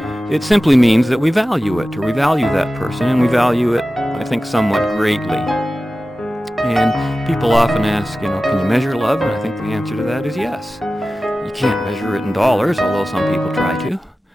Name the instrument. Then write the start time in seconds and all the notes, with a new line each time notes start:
grand piano
Already playing: D#4 C5
0.03 G#2
0.42 D#3
0.80 C4
1.62 D#3
2.02 D#5
2.23 F#5
2.43 C#2 G#4 E5
2.82 G#2
3.01 D#5
3.19 E3 C#5
3.78 E5
3.96 C#3 F#5
4.57 E5
4.74 G#2 C5 D#5
5.11 D#3
5.29 F#5
5.46 C4 G#5
5.51 C5
6.19 G#3
6.58 D#5
6.76 D#5 F#5
6.94 C#2
7.31 G#2
7.51 E5
7.69 E3 D#5
8.25 C#5
8.44 C#3 D#5
9.01 C#5
9.21 G#2 D#4 C5
9.60 D#3
9.99 C4
10.39 G#5
10.81 G#3 F#5
11.02 E5
11.22 G#4 D#5
11.62 G#2 D#4 B4
12.01 B3
12.41 G#2
12.78 B3 D#5
13.17 D#3 C#5
13.56 B3 B4